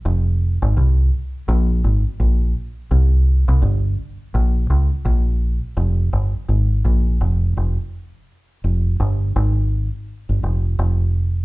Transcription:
X:1
M:4/4
L:1/16
Q:"Swing 16ths" 1/4=84
K:Fm
V:1 name="Fingered electric bass" clef=bass
F,,,3 A,,, C,,2 z2 B,,,2 A,,, z B,,,2 z2 | C,,3 C,, G,,,2 z2 B,,,2 D,, z B,,,3 z | F,,,2 G,,, z A,,,2 B,,,2 F,,,2 F,,, z4 z | F,,,2 G,,,2 A,,,3 z2 G,,, F,,,2 F,,,4 |]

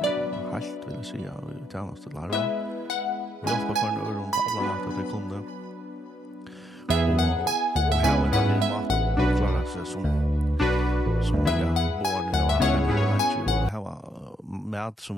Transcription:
X:1
M:4/4
L:1/16
Q:"Swing 16ths" 1/4=105
K:Bdor
V:1 name="Synth pluck"
d12 z4 | e4 f4 g2 g4 b b- | b6- b z8 z | e2 f2 g2 f e g2 f2 e2 f2- |
f8- f2 z6 | e2 f2 g2 f e f4 g2 f2 |]
V:2 name="Synth keys"
[F,B,DB]16 | [G,B,EB]8 [G,CEB]8 | [F,B,DB]16 | [B,EG]6 z2 [G,B,CEB]2 [G,B,CEB]4 z2 |
[DFB]6 z4 [DFB]4 z2 | [EGB]6 z2 [B,CEGc]2 [B,CEGBc]4 z2 |]
V:3 name="Tine electric piano" clef=bass
z16 | z16 | z16 | E,,3 z3 D,,2 C,,2 G,,2 z2 A,,,2 |
B,,,3 z3 D,,4 B,,,3 A,,,2 D,, | E,,3 z3 D,,2 C,,2 G,,2 z2 A,,,2 |]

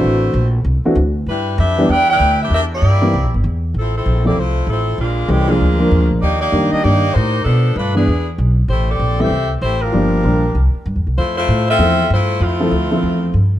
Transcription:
X:1
M:4/4
L:1/8
Q:"Swing" 1/4=194
K:Cmix
V:1 name="Saxophone section"
[A,E^Fc]3 z4 z | [G,DE=B]2 [DGBe]2 [EBdg] [EBdg]2 [DGBe] | [DGBe] [B,EGd]4 z3 | [K:F] [F,CEA] [F,CEA]2 [B,EGd] [A,EFc]2 [F,CEA]2 |
[_A,B,DF]2 [E,A,CG] [A,B,DF]4 z | [B,_EGd] [B,EGd]2 [B,DG_e] [B,EGd]2 [EGBc]2 | [F,=B,DA]2 [A,DF=B] [E,B,D_A]2 z3 | [A,EGc] [CGAd]2 [CGAe]2 z [A,EGc] [G,DFB]- |
[G,DFB]4- [G,DFB] z3 | [A,EFc] [A,EFc]2 [CFAe]3 [A,EFc]2 | [A,CEF]6 z2 |]
V:2 name="Grand piano"
[E,A,CD^F]2 z3 [E,A,CDF] z2 | z3 [E,G,=B,DG] z4 | z3 [E,G,B,CG] z4 | [K:F] z3 [F,A,CEA] z4 |
z2 [E,G,A,_DG] [F,_A,B,=D_A]2 [F,A,B,DB]3 | z2 [_E,G,B,DG]2 [E,G,B,DG] z3 | z3 [E,_A,=B,D_A] z4 | z3 [E,G,A,CG] z4 |
[F,G,B,DG]2 [F,G,B,DB] z4 z | z4 [F,A,CEA] z3 | z [F,A,CEA] z [F,A,CAe]3 z2 |]
V:3 name="Upright bass" clef=bass
A,,,2 B,,,2 C,, z D,,2 | G,,2 F,,2 E,,2 D,,2 | E,,2 G,,2 (3C,, B,,, G,,, E,,2 | [K:F] A,,,2 B,,,2 C,,2 A,,,2 |
B,,,2 C,,2 D,,2 (3E,, D,, B,,, | _E,,2 F,, z G,,2 A,,2 | =B,,2 G,,2 E,,2 =B,,,2 | A,,,2 B,,,2 C,,2 A,,,2 |
G,,,2 B,,,2 C,, z (3G,, E,, C,, | F,,2 A,,2 E,,2 G,,2 | F,,2 D,,2 E,,2 G,,2 |]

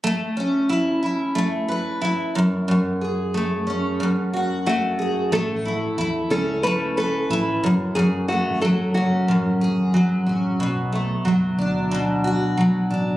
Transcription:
X:1
M:4/4
L:1/16
Q:"Swing 16ths" 1/4=91
K:A
V:1 name="Nylon-string guitar"
z16 | z12 F4 | A6 A2 B2 A6 | G2 F2 A2 F8 z2 |
z16 |]
V:2 name="Steel-string acoustic guitar"
A,2 C2 E2 E2 A,2 B2 E2 F,,2 | F,,2 G2 A,2 C2 F,,2 F2 A,2 G2 | A,2 E2 E2 C2 A,2 B2 E2 F,,2 | F,,2 A,2 F,2 C2 F,,2 G2 F,2 C2 |
B,,2 A,2 F,2 D2 B,,2 F2 F,2 D2 |]
V:3 name="Fingered electric bass" clef=bass
z16 | z16 | A,,,4 E,,2 C,,6 A,,,2 F,,,2 | F,,,3 G,,,2 z F,,,2 A,,,2 G,,,4 A,,,2 |
B,,,4 F,,,2 D,,6 B,,,2 A,,,2 |]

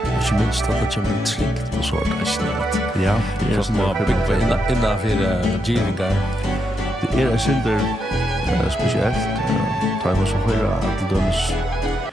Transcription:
X:1
M:3/4
L:1/16
Q:"Swing" 1/4=178
K:Glyd
V:1 name="Violin"
z12 | z12 | z12 | z12 |
z12 | z8 z2 d2 | B4 c4 d4 | e2 g4 a4 ^g2- |
^g4 f2 e4 =g2- | g2 a8 e2 | _B4 c4 d4 | e2 f2 f2 ^g2 f2 e2 |]
V:2 name="Accordion"
[Aa]2 [Gdeg]2 [Ff]2 [Gdeg]4 z2 | z8 z2 [cc']2- | [cc']2 [Bdfb]2 [Adfa]2 [Bdfb]4 z2 | z8 z2 [Begb]2- |
[Begb]2 [Aa]2 [Gdeg]2 [Begb]4 z2 | z8 z2 F2 | D4 F4 F4 | G2 c4 c4 B2- |
B4 B2 ^G4 c2- | c2 c8 G2 | D4 E4 G4 | ^G2 A2 B2 B2 B2 =G2 |]
V:3 name="Steel-string acoustic guitar"
[B,,E,B,DG]2 z2 [B,,E,B,DG] z3 [B,,E,B,DG] z3 | [C,E,A,CG]2 z2 [C,E,A,CG] z3 [C,E,A,CG] z3 | [D,F,A,DFB]2 z2 [D,F,A,DFB] z3 [D,F,A,DFB] z3 | [D,F,B,DG]2 z2 [D,F,B,DG] z3 [D,F,B,DG] z3 |
[E,B,DG]2 z2 [E,B,DG] z3 [E,B,DG] z3 | [C,E,A,CG]2 z2 [C,E,A,CG] z3 [C,E,A,CG] z3 | [D,F,B,DG]2 z2 [D,F,B,DG] z3 [D,F,B,DG] z3 | [C,E,A,CG]2 z2 [C,E,A,CG] z3 [C,E,A,CG] z3 |
[E,B,D^G]2 z2 [E,B,DG] z3 [E,B,DG] z3 | [C,E,A,CG]2 z2 [C,E,A,CG] z3 [C,E,A,CG] z3 | [D,G,_B,EG]2 z2 [D,G,B,EG] z3 [D,G,B,EG] z3 | [E,B,D^G]2 z2 [E,B,DG] z3 [E,B,DG] z3 |]
V:4 name="Upright bass" clef=bass
B,,,12 | A,,,4 B,,,4 C,,4 | D,,12 | G,,,12 |
E,,,12 | A,,,12 | G,,,12 | A,,,12 |
E,,,4 C,,4 B,,,4 | A,,,12 | G,,,12 | E,,,12 |]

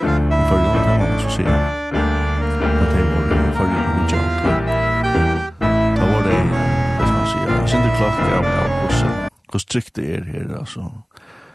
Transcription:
X:1
M:4/4
L:1/16
Q:1/4=129
K:Dm
V:1 name="Bandoneon"
[Ff]2 [Ee]6 [Dd]2 [^C^c]2 [Dd]4 | [Dd]4 [B,B]8- [B,B]2 [B,B]2- | [B,B]3 [Ff]3 [Ee]2 [Ee]3 [Gg]3 [Gg]2 | [Ee]3 [Dd]3 [^C^c]2 [Cc]4 [Ee]4 |
[Ff]2 [Ee]6 [Dd]2 [^C^c]2 [Dd]4 |]
V:2 name="Upright piano" clef=bass
[D,,D,F,A,DA]6 [A,,,A,,F,A,DA]6 [D,,D,F,A,DA]2 z2 | [D,,D,G,B,G]6 [D,,D,G,B,G]6 [D,,D,G,B,G]2 z/2 ^C,,/2 D,,/2 _E,,/2 | [E,,G,B,G]6 [B,,,B,,E,G,B,G]6 [E,,E,G,B,G]2 z2 | [A,,,A,,E,A,E]6 [E,,,E,,^C,E,A,E]6 [A,,,A,,C,E,A,E]2 z2 |
[B,,,B,,D,F,B,D]6 [F,,,F,,D,F,B,F]6 [B,,,B,,D,F,B,F]2 z/2 G,,,/2 ^G,,,/2 z/2 |]
V:3 name="Double bass" clef=bass
D,,6 A,,,6 D,,2 z2 | D,,6 D,,6 D,,2 D,,2 | E,,6 B,,,6 E,,2 z2 | A,,,6 E,,,6 A,,,2 z2 |
B,,,6 F,,,6 B,,,2 ^G,,,2 |]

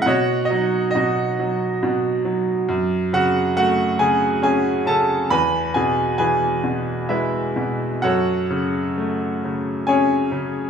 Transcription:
X:1
M:3/4
L:1/8
Q:1/4=68
K:F#dor
V:1 name="Grand piano"
[Fcdf] [Dd] [DFd]2 z2 | z [Ff] [Ff] [Gg] [Gg] [Aa] | [Bgb] [Gg] [GBg]2 [EBe]2 | [FAcf]4 [Gcg]2 |]
V:2 name="Grand piano" clef=bass
B,, F, B,, F, B,, F, | F,, C, A, C, C C, | E,, B,, E, B,, G, B,, | F,, C, A, C, C C, |]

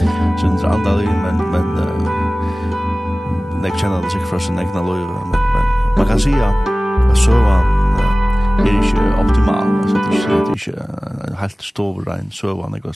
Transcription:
X:1
M:4/4
L:1/16
Q:"Swing 16ths" 1/4=91
K:Em
V:1 name="Synth texture"
g16- | g12 z4 | z16 | z16 |]
V:2 name="Hammered dulcimer"
B4 B2 A2 G4 B3 z | B6 A2 B6 z2 | B6 A2 G4 B3 z | B6 A2 G4 B3 z |]
V:3 name="Ambient pad"
[A,A]16- | [A,A]12 z4 | [G,f]16- | [G,f]16 |]
V:4 name="Tine electric piano"
[E,,G,A,B,Df]16- | [E,,G,A,B,Df]12 z4 | z4 [G,A,DF] z8 z3 | z4 [G,A,DA]8- [G,A,DA] [G,A,DF] [G,A,DG]2 |]
V:5 name="Sub bass" clef=bass
z16 | z16 | E,,,8 z2 B,,,4 G,,,2 | E,,,8 B,,,2 z6 |]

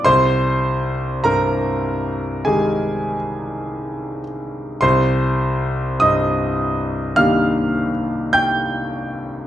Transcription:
X:1
M:4/4
L:1/8
Q:1/4=51
K:Cm
V:1 name="Grand piano"
[cc']2 [Bb]2 [Aa]3 z | [cc']2 [ee']2 [ff']2 [gg']2 |]
V:2 name="Grand piano" clef=bass
C,,2 G,,2 [E,A,EG]4 | C,,2 G,,2 [E,B,DG]4 |]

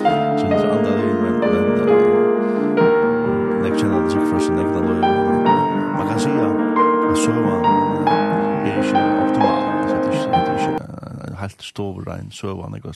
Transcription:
X:1
M:12/8
L:1/16
Q:3/8=44
K:Eb
V:1 name="Grand piano"
f2 e4 d2 A4 B8- B2 g2 | b6 c'4 b2 a4 g2 a4 g2 |]
V:2 name="Grand piano"
D,, D, A, B, F B, A, B, F B, A, D, E,, B,, G, B, E G E G E B, G, B,, | G,,, G,, E, B, E B, B E B, E, G,, E, A,,, E,, E, C E C c E C E, E,, E, |]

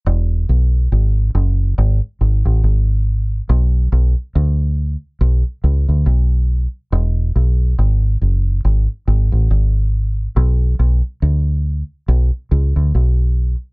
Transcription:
X:1
M:4/4
L:1/16
Q:"Swing 16ths" 1/4=70
K:Bdor
V:1 name="Fingered electric bass" clef=bass
E,,,2 B,,,2 G,,,2 F,,,2 G,,, z G,,, A,,, G,,,4 | B,,,2 B,,, z D,,3 z B,,, z C,, D,, B,,,3 z | E,,,2 B,,,2 G,,,2 F,,,2 G,,, z G,,, A,,, G,,,4 | B,,,2 B,,, z D,,3 z B,,, z C,, D,, B,,,3 z |]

